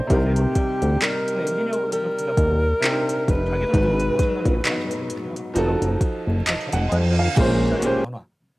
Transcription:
Already playing: F3 C4 D#4 G#4 C5 D5 D#5
0.07 C2 C3 C4 D#4, kick, closed hi-hat
0.12 G4 A#4
0.36 closed hi-hat
0.55 G3, kick, closed hi-hat
0.82 D2, closed hi-hat
1.01 G3 A#3 D#4 A#4, clap, closed hi-hat
1.28 closed hi-hat
1.47 closed hi-hat
1.73 closed hi-hat
1.92 G3 A#4, closed hi-hat
2.19 closed hi-hat
2.37 D#2, kick, closed hi-hat
2.80 C3 C4 D4, clap, closed hi-hat
2.85 G4
2.90 D#4
3.09 closed hi-hat
3.24 A#4
3.28 F1 B4, kick, closed hi-hat
3.72 G#1 G#2 G#3 D#4 F#4, kick, closed hi-hat
3.77 B4
4.00 closed hi-hat
4.19 F#3, kick, closed hi-hat
4.45 A#1, kick, closed hi-hat
4.64 F#3 B3 D#4, clap, closed hi-hat
4.91 closed hi-hat
5.10 closed hi-hat
5.36 closed hi-hat
5.54 F1 F3 D#4 F#4, closed hi-hat, reverse cymbal
5.58 A4
5.82 F#1, closed hi-hat
6.01 kick, closed hi-hat
6.27 F#1
6.46 F1 D#4 D#5, clap, closed hi-hat
6.72 F1 F#5, closed hi-hat
6.92 F2, closed hi-hat
7.19 F5
7.35 A#1 A#2 G#3 A#3 C#4, kick, closed hi-hat, crash, impact
7.40 C5
7.79 A#2 G#3 C#4 F#4, closed hi-hat
7.84 C#4 G4 C5

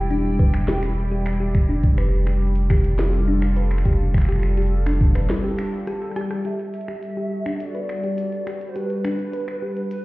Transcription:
Already playing: E1 G3 E4 G4 D5
0.10 D4 G5, closed hi-hat
0.39 B4, kick
0.54 finger snap, closed hi-hat
0.68 G4, snare
0.83 finger snap, closed hi-hat
1.11 G4
1.26 finger snap
1.40 G4
1.55 finger snap, kick, closed hi-hat
1.69 D4
1.83 F1 G3, kick, closed hi-hat
1.98 B4, finger snap
2.27 G4, finger snap
2.45 F4
2.56 closed hi-hat
2.70 G4, finger snap, kick
2.81 A4, closed hi-hat
2.99 G4, finger snap, snare
3.13 closed hi-hat
3.28 D4
3.42 finger snap
3.57 B4, closed hi-hat
3.71 finger snap
3.78 finger snap
3.85 G4, kick, closed hi-hat
3.93 finger snap
4.14 finger snap, kick, closed hi-hat
4.18 finger snap
4.22 finger snap
4.25 G4, finger snap
4.29 finger snap
4.32 finger snap
4.36 finger snap
4.39 finger snap
4.43 finger snap
4.57 G4, closed hi-hat
4.62 closed hi-hat
4.67 closed hi-hat
4.86 D4, finger snap, closed hi-hat
5.01 kick
5.15 B4, finger snap, closed hi-hat
5.30 snare
5.44 G4
5.59 finger snap, closed hi-hat
5.87 G4, cross-stick, closed hi-hat
6.02 cross-stick
6.11 cross-stick
6.16 G4, cross-stick, closed hi-hat
6.21 cross-stick
6.31 cross-stick
6.45 G4 E5, closed hi-hat
6.59 closed hi-hat
6.69 F#4
6.74 closed hi-hat, shaker
6.81 closed hi-hat
6.88 G4, finger snap
7.03 closed hi-hat
7.17 G4
7.46 D4, finger snap, closed hi-hat
7.60 D5, closed hi-hat
7.75 B4, closed hi-hat
7.89 finger snap, closed hi-hat
8.02 G4 B4, closed hi-hat
8.18 closed hi-hat
8.32 closed hi-hat
8.47 G4, finger snap, closed hi-hat
8.61 closed hi-hat
8.69 C5
8.76 G4 B4, closed hi-hat
8.90 closed hi-hat
9.05 D4, finger snap, closed hi-hat, shaker
9.19 closed hi-hat
9.33 B4, closed hi-hat
9.48 finger snap
9.62 G4
9.77 closed hi-hat
9.91 B4, closed hi-hat

